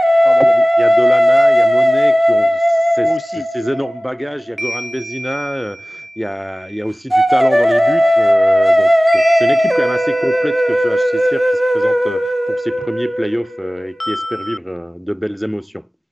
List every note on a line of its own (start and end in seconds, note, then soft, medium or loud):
0.00 3.14 E5 medium
0.00 5.19 E7 medium
4.58 9.12 D7 medium
7.11 7.27 F#5 medium
7.28 7.42 F#5 medium
7.41 7.50 E5 medium
7.51 7.65 D5 medium
7.64 7.73 E5 medium
7.71 7.80 D5 medium
7.78 9.72 E5 medium
9.07 14.47 B6 medium
9.13 14.50 D7 soft
9.18 14.52 E7 soft
9.70 13.25 B4 medium
14.00 14.58 E6 soft